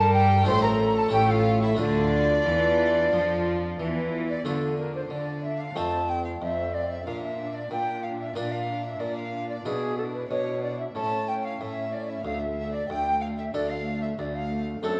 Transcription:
Already playing: double bass section G2, harpsichord G3 A#3 D4 G4, cello section G3, violin section A4 A5, viola section A#4, flute A5
0.13 violin section G4 G5, flute G5
0.43 harpsichord A3 D4 F4, violin section C5, flute C6
0.47 double bass section A1, harpsichord A2, cello section A2, viola section A4, violin section C6
0.63 violin section A#4 A#5, flute A#5
0.96 violin section A4 A5, flute A5
1.08 harpsichord A3 C#4 E4, flute G5, violin section G5
1.13 double bass section A1, harpsichord A2, cello section A2, violin section G4
1.30 violin section F4 F5, flute F5
1.63 violin section E4 E5, flute E5
1.75 harpsichord A3 D4 F4, violin section D4 D5
1.79 double bass section D2, harpsichord D3, cello section D3, viola section F4, flute D5
2.46 double bass section E2, harpsichord E3, cello section E3
3.13 double bass section F2, harpsichord F3, cello section F3
3.79 double bass section E2, harpsichord E3, cello section E3
4.28 violin section D5, flute D5
4.45 cello section D3, harpsichord D3 A3 D4 F4, viola section D4, violin section F4 A4, flute A4
4.78 viola section D4, violin section F4 A#4, flute A#4
4.94 violin section C5, flute C5
5.10 cello section D3, harpsichord D3, viola section D4, violin section F4 D5, flute D5
5.43 viola section D4, violin section F4 E5, flute E5
5.58 violin section F5, flute F5
5.75 cello section F2, harpsichord F2 A3 C4 F4, viola section C4, violin section F4 A5, flute A5
6.07 viola section C4, violin section F4 G5, flute G5
6.24 violin section F5, flute F5
6.41 cello section F2, harpsichord F2, viola section C4, violin section F4 E5, flute E5
6.73 viola section C4, violin section F4 D5, flute D5
6.90 flute E5, violin section E5
7.05 cello section A#2, harpsichord A#2, viola section D4, violin section F4 F5, flute F5
7.22 flute E5, violin section E5
7.38 viola section D4, violin section F4
7.54 violin section D5, flute D5
7.71 harpsichord A#2, cello section A#2, viola section D4, violin section F4 G5, flute G5
8.03 viola section D4, violin section F4 F5, flute F5
8.19 violin section E5, flute E5
8.35 cello section A#2, harpsichord A#2 A#3 D4 F4, viola section D4, violin section F4 D5, flute D5
8.51 flute F5, violin section F5
8.68 viola section D4, violin section F4
8.83 violin section E5, flute E5
9.00 cello section A#2, harpsichord A#2, viola section D4, violin section F4 D5, flute D5
9.15 violin section F5, flute F5
9.32 viola section D4, violin section F4
9.49 violin section D5, flute D5
9.65 cello section B2, harpsichord B2 D4 E4, viola section D4, violin section E4 G#4, flute G#4
9.97 viola section D4, violin section E4 A4, flute A4
10.14 flute B4, violin section B4
10.29 cello section B2, harpsichord B2, viola section D4, violin section E4 C#5, flute C#5
10.61 viola section D4, violin section E4 D5, flute D5
10.78 violin section E5, flute E5
10.94 cello section A2, harpsichord A2 C#4 E4 A4, viola section C#4, violin section E4 A5, flute A5
11.27 viola section C#4, violin section E4 G5, flute G5
11.44 violin section F5, flute F5
11.60 cello section A2, harpsichord A2, viola section C#4, violin section E4 E5, flute E5
11.92 viola section C#4, violin section E4 D5, flute D5
12.07 violin section E5, flute E5
12.23 cello section D2, harpsichord D2, viola section A3, violin section D4 F5, flute F5
12.39 violin section E5, flute E5
12.57 viola section A3, violin section D4
12.73 violin section D5, flute D5
12.88 cello section D2, harpsichord D2, viola section A3, violin section D4 G5, flute G5
13.21 viola section A3, violin section D4 F5, flute F5
13.38 flute E5, violin section E5
13.54 cello section D2, harpsichord D2 D4 A4, viola section A3, violin section D4 D5, flute D5
13.69 violin section F5, flute F5
13.86 viola section A3, violin section D4
14.02 flute E5, violin section E5
14.18 cello section D2, harpsichord D2, viola section A3, violin section D4 D5, flute D5
14.35 flute F5, violin section F5
14.51 viola section A3, violin section D4
14.82 cello section F#2, harpsichord F#2 C4 D4 A4, viola section C4, violin section D4 A4, flute A4

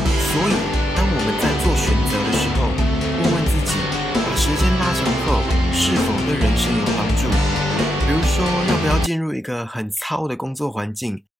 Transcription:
0.05 picked electric bass G1, overdriven electric guitar G2 D3 G3 B3 D4 G4, lead electric guitar E4 E5, kick, crash
0.27 picked electric bass G1, overdriven electric guitar G3 B3 D4 G4, ride
0.40 snare
0.50 picked electric bass G1, overdriven electric guitar G3 B3 D4 G4, lead electric guitar D4 D5, snare, ride
0.73 picked electric bass G1, overdriven electric guitar G3 B3 D4 G4, kick, ride
0.95 picked electric bass G1, lead electric guitar D4 D5, kick, ride
1.19 picked electric bass G1, overdriven electric guitar G3 B3 D4 G4, ride
1.40 picked electric bass C#2, overdriven electric guitar G2 D3 G3 B3, lead electric guitar B3 B4, snare, ride
1.44 overdriven electric guitar D4 G4
1.64 kick, ride
1.77 snare
1.86 picked electric bass D2, overdriven electric guitar D3 A3 C4, lead electric guitar B3 B4, kick, ride
1.91 overdriven electric guitar F#4
2.10 picked electric bass D3, overdriven electric guitar A3 C4 F#4, ride
2.22 snare
2.32 picked electric bass D2, overdriven electric guitar D3 A3 C4 F#4, snare, ride
2.55 picked electric bass D2, overdriven electric guitar A3 C4 F#4, kick, ride
2.78 picked electric bass D2, lead electric guitar A3 A4, kick, ride
3.00 overdriven electric guitar A3 C4 F#4, ride
3.23 picked electric bass F#1, overdriven electric guitar D3 A3 C4 F#4, snare, ride
3.46 picked electric bass G1, overdriven electric guitar G2 D3 G3 B3 D4 G4, kick, ride
3.69 picked electric bass G1, overdriven electric guitar G2 D3 G3 B3 D4 G4, lead electric guitar F#4 F#5, ride
3.91 picked electric bass G1, overdriven electric guitar G3 B3 D4 G4, ride
4.14 picked electric bass G1, overdriven electric guitar G3 B3 D4 G4, lead electric guitar E4 E5, snare, ride
4.37 picked electric bass G1, overdriven electric guitar G3 B3 D4 G4, kick, ride
4.59 picked electric bass C2, overdriven electric guitar C3 G3 C4 E4, lead electric guitar E4 E5, kick, ride
4.63 overdriven electric guitar G4
4.82 picked electric bass C2, overdriven electric guitar C4 E4 G4, ride
5.04 picked electric bass C2, overdriven electric guitar C3 G3 C4 E4 G4, lead electric guitar C4 C5, snare, ride
5.28 kick, ride
5.41 snare
5.49 picked electric bass F1, overdriven electric guitar F2 C3 F3 A3 C4, lead electric guitar C4 C5, kick, ride
5.72 picked electric bass F2, overdriven electric guitar F3 A3 C4, ride
5.95 picked electric bass F1, overdriven electric guitar C3 F3 A3 C4, snare, ride
6.17 picked electric bass B1, overdriven electric guitar F3 A3 C4, ride
6.41 picked electric bass A#1, overdriven electric guitar A#2 F3 A#3 D4, lead electric guitar A#3 A#4, kick, ride
6.63 overdriven electric guitar F3 A#3 D4, ride
6.86 picked electric bass A#1, overdriven electric guitar A#2 F3 A#3 D4, snare, ride
7.09 picked electric bass A1, kick, ride
7.31 picked electric bass G1, overdriven electric guitar G2 D3 G3 B3 D4, lead electric guitar D4 D5, kick, crash
7.53 picked electric bass G1, overdriven electric guitar G3 B3 D4, ride
7.69 snare
7.76 picked electric bass G1, overdriven electric guitar D3 G3 B3 D4, lead electric guitar F#4 F#5, snare, ride
7.99 picked electric bass G1, overdriven electric guitar G3 B3 D4, kick, ride
8.21 picked electric bass G1, distorted electric guitar G2 D3 G3 B3 D4, lead electric guitar G4 G5, kick, ride
8.45 picked electric bass G1, overdriven electric guitar G3 B3 D4, ride
8.66 picked electric bass E2, overdriven electric guitar G2 D3 G3 B3 D4, lead electric guitar G4 G5, snare, ride
8.90 kick, ride
9.03 snare

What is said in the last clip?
所以，当我们在做选择的时候，问问自己，把时间拉长后，是否对人生有帮助？比如说，要不要进入一个很糙的工作环境？